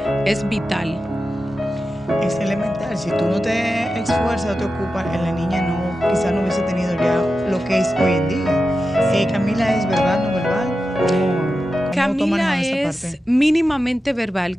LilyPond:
<<
  \new Staff \with { instrumentName = "Upright piano" } { \time 4/4 \key cis \dorian \tempo 4 = 60 << { e''4 r8 dis''8 cis''8 dis''8 e''8. fis''16 | gis''4 r8 fis''8 e''8 cis''8 dis''8. e''16 | fis''8 dis''8 e''8. fis''16 gis''8 b'8 cis''8. dis''16 | } \\ { <gis' cis''>2 <e' gis'>4 <gis' cis''>4 | <b' e''>2 <gis' b'>4 <gis' b'>4 | <ais' cis''>4 <ais' cis''>4 cis''4 <fis' ais'>4 | } >> }
  \new Staff \with { instrumentName = "Upright piano" } { \clef bass \time 4/4 \key cis \dorian cis,8 gis,8 cis4 e4 gis,4 | e,8 b,8 e4 gis4 b,4 | fis,8 cis8 ais,4 cis'4 cis4 | }
>>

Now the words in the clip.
es vital. Es elemental. Si tú no te esfuerzas o te ocupas, la niña no, quizás no hubiese tenido ya lo que es hoy en día. Eh, Camila, ¿es verbal, no verbal? ¿Cómo, cómo Camila es mínimamente verbal.